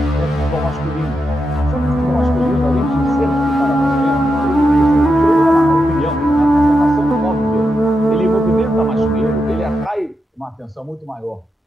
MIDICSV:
0, 0, Header, 1, 4, 480
1, 0, Start_track
1, 0, Tempo, 500000
1, 9490, End_track
2, 0, Start_track
2, 0, Title_t, "Crotales"
2, 0, Program_c, 0, 9
2, 0, Note_on_c, 0, 104, 45
2, 3661, Note_off_c, 0, 104, 0
2, 9490, End_track
3, 0, Start_track
3, 0, Title_t, "Bass flute"
3, 0, Program_c, 1, 73
3, 1640, Note_on_c, 1, 59, 63
3, 2715, Note_on_c, 1, 62, 51
3, 2729, Note_off_c, 1, 59, 0
3, 2751, Note_on_c, 1, 61, 82
3, 2766, Note_off_c, 1, 62, 0
3, 4363, Note_on_c, 1, 62, 71
3, 4378, Note_off_c, 1, 61, 0
3, 4854, Note_on_c, 1, 64, 81
3, 4869, Note_off_c, 1, 62, 0
3, 5731, Note_off_c, 1, 64, 0
3, 5969, Note_on_c, 1, 62, 80
3, 6825, Note_on_c, 1, 59, 37
3, 6839, Note_off_c, 1, 62, 0
3, 6877, Note_on_c, 1, 57, 67
3, 6891, Note_off_c, 1, 59, 0
3, 9490, Note_off_c, 1, 57, 0
3, 9490, End_track
4, 0, Start_track
4, 0, Title_t, "Ambient pad"
4, 0, Program_c, 2, 92
4, 0, Note_on_c, 2, 38, 56
4, 6044, Note_off_c, 2, 38, 0
4, 6055, Note_on_c, 2, 38, 66
4, 9490, Note_off_c, 2, 38, 0
4, 9490, End_track
0, 0, End_of_file